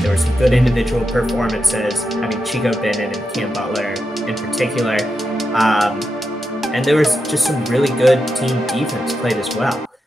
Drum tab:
HH |xxxxxxxx|xxxxxxxx|xxxxxxxx|xxxxxxxx|

HH |xxxxxxxx|xxxxxxxx|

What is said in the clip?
There were some good mm-hmm. individual performances. I mean Chico Bennett and Cam Butler in particular. Um, and there was just some really good team defense played as well.